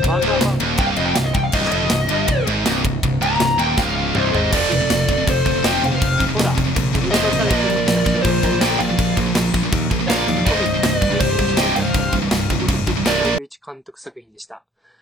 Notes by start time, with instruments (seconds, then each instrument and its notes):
Already playing: lead electric guitar C5
0.03 picked electric bass C1, distorted electric guitar C2, kick, ride
0.22 picked electric bass C#1, distorted electric guitar C#2, ride
0.41 picked electric bass C1, distorted electric guitar C2, snare, ride
0.60 picked electric bass D#1, distorted electric guitar D#2, ride
0.78 picked electric bass C1, distorted electric guitar C2, lead electric guitar G5, kick, ride
0.87 lead electric guitar F5
0.96 picked electric bass F1, distorted electric guitar F2, lead electric guitar D#5, ride
1.05 lead electric guitar G5
1.15 picked electric bass C1, distorted electric guitar C2, lead electric guitar F5, snare, ride
1.24 lead electric guitar D#5
1.34 picked electric bass C1, distorted electric guitar C2, lead electric guitar G5, kick, ride
1.44 lead electric guitar F5
1.52 picked electric bass C1, distorted electric guitar C2, lead electric guitar D#5, kick, crash
1.71 picked electric bass F1, distorted electric guitar F2, lead electric guitar D#5, ride
1.90 picked electric bass C1, distorted electric guitar C2, snare, ride
2.08 picked electric bass G1, distorted electric guitar G2, ride
2.28 picked electric bass C1, distorted electric guitar C2, kick, ride
2.47 picked electric bass G#1, distorted electric guitar G#2, ride
2.66 picked electric bass C1, distorted electric guitar C2, snare, ride
2.84 picked electric bass C1, distorted electric guitar C2, kick, ride
3.03 picked electric bass C1, distorted electric guitar C2, kick, ride
3.21 picked electric bass C#1, distorted electric guitar C#2, lead electric guitar A#5, ride
3.39 picked electric bass C1, distorted electric guitar C2, snare, ride
3.58 picked electric bass D#1, distorted electric guitar D#2, lead electric guitar G5, ride
3.77 picked electric bass C#1, distorted electric guitar C#2, lead electric guitar F5, kick, snare
3.96 lead electric guitar F5
4.15 picked electric bass C1, distorted electric guitar C2, lead electric guitar C5 D#5, mid tom
4.33 picked electric bass G#1, distorted electric guitar G#2, floor tom
4.52 picked electric bass F1, distorted electric guitar F2 C3 F3, lead electric guitar A4 D5, kick, crash
4.71 picked electric bass F1, distorted electric guitar F2 C3, crash
4.80 distorted electric guitar F2 C3
4.89 picked electric bass F1, distorted electric guitar F2 C3, snare, crash
5.08 picked electric bass F1, distorted electric guitar F2 C3, kick, crash
5.17 distorted electric guitar F2 C3
5.26 picked electric bass F1, distorted electric guitar F2 C3, lead electric guitar A4 C5, kick, crash
5.45 picked electric bass F1, distorted electric guitar F2 C3, kick, crash
5.54 distorted electric guitar F2 C3
5.62 picked electric bass F1, distorted electric guitar F2 C3 F3, lead electric guitar C5 G5, snare, crash
5.82 picked electric bass F1, distorted electric guitar F2 C3, lead electric guitar C5 F5, crash
5.91 distorted electric guitar F2 C3
5.99 picked electric bass F1, distorted electric guitar F2 C3, kick, crash
6.18 picked electric bass F1, distorted electric guitar F2 C3, kick, crash
6.27 distorted electric guitar F2 C3
6.37 picked electric bass F1, distorted electric guitar F2 C3, snare, crash
6.55 picked electric bass F1, distorted electric guitar F2 C3, kick, crash
6.64 distorted electric guitar F2 C3
6.75 picked electric bass A#1, distorted electric guitar F2 C3, kick, crash
6.93 picked electric bass F1, distorted electric guitar F2 C3, kick, crash
7.02 distorted electric guitar F2 C3
7.11 picked electric bass F1, distorted electric guitar F2 C3 F3, lead electric guitar C5 D#5, snare, crash
7.29 picked electric bass A#1, distorted electric guitar F2 C3, crash
7.39 distorted electric guitar F2 C3
7.48 picked electric bass A#1, distorted electric guitar A#2 F3 A#3, lead electric guitar A#4 D#5, kick, crash
7.59 lead electric guitar D5
7.67 picked electric bass A#1, distorted electric guitar A#2 F3, crash
7.77 distorted electric guitar A#2 F3
7.86 picked electric bass A#1, distorted electric guitar A#2 F3, snare, crash
8.04 picked electric bass A#1, distorted electric guitar A#2 F3, kick, crash
8.14 distorted electric guitar A#2 F3
8.21 picked electric bass A#1, distorted electric guitar A#2 F3, lead electric guitar F4 C5, kick, crash
8.42 picked electric bass A#1, distorted electric guitar A#2 F3, kick, crash
8.52 distorted electric guitar A#2 F3
8.59 picked electric bass A#1, distorted electric guitar A#2 F3 A#3, lead electric guitar D5 G5, snare, crash
8.79 picked electric bass A#1, distorted electric guitar A#2 F3, lead electric guitar D5 F5, crash
8.89 distorted electric guitar A#2 F3
8.97 picked electric bass A#1, distorted electric guitar A#2 F3, kick, crash
9.17 picked electric bass A#1, distorted electric guitar A#2 F3, kick, crash
9.26 distorted electric guitar A#2 F3
9.34 picked electric bass A#1, distorted electric guitar A#2 F3, snare, crash
9.54 picked electric bass A#1, distorted electric guitar A#2 F3, kick, crash
9.63 distorted electric guitar A#2 F3
9.72 picked electric bass D#2, distorted electric guitar A#2 F3, kick, crash
9.91 picked electric bass A#1, distorted electric guitar A#2 F3, kick, crash
10.01 distorted electric guitar A#2 F3
10.08 picked electric bass A#1, distorted electric guitar A#2 F3 A#3, lead electric guitar D5 F5, snare, crash
10.28 picked electric bass D#2, distorted electric guitar A#2 F3, crash
10.38 distorted electric guitar A#2 F3
10.46 picked electric bass C1, distorted electric guitar C2 G2 C3, lead electric guitar C5 D#5, kick, crash
10.64 picked electric bass C1, distorted electric guitar C2 G2, crash
10.74 distorted electric guitar C2 G2
10.83 picked electric bass C1, distorted electric guitar C2 G2, snare, crash
10.96 lead electric guitar B4 D5
11.01 picked electric bass C1, distorted electric guitar C2 G2, kick, crash
11.10 distorted electric guitar C2 G2
11.20 picked electric bass C1, distorted electric guitar C2 G2, lead electric guitar G4 C5, kick, crash
11.38 picked electric bass C1, distorted electric guitar C2 G2, kick, crash
11.49 distorted electric guitar C2 G2
11.57 picked electric bass C1, distorted electric guitar C2 G2 C3, lead electric guitar D#5 G5, snare, crash
11.75 picked electric bass C1, distorted electric guitar C2 G2, lead electric guitar C5 F5, crash
11.85 distorted electric guitar C2 G2
11.94 picked electric bass C1, distorted electric guitar C2 G2, kick, crash
12.12 picked electric bass C1, distorted electric guitar C2 G2, kick, crash
12.22 distorted electric guitar C2 G2
12.31 picked electric bass C1, distorted electric guitar C2 G2, snare, crash
12.50 picked electric bass C1, distorted electric guitar C2 G2, kick, crash
12.60 distorted electric guitar C2 G2
12.68 picked electric bass F1, distorted electric guitar C2 G2, kick, crash
12.87 picked electric bass C1, distorted electric guitar C2 G2, kick, crash
12.95 distorted electric guitar C2 G2
13.05 picked electric bass C1, distorted electric guitar C2 G2 C3, lead electric guitar A#4 D5, snare, crash
13.24 picked electric bass A#1, distorted electric guitar A#2 F3 A#3, crash
13.34 distorted electric guitar A#2 F3